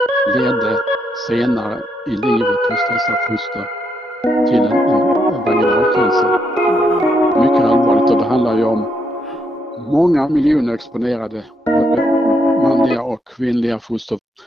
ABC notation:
X:1
M:4/4
L:1/8
Q:"Swing" 1/4=129
K:Dbmix
V:1 name="Tonewheel organ"
d B2 d z4 | z A c f3 z2 | z2 [CE]2 [DF]2 [EG] [FA] | [Ac] [GB]2 z [FA]2 [EG] [DF]- |
[DF]3 z4 z | z8 | z2 [B,E] [D_F]4 [FA] |]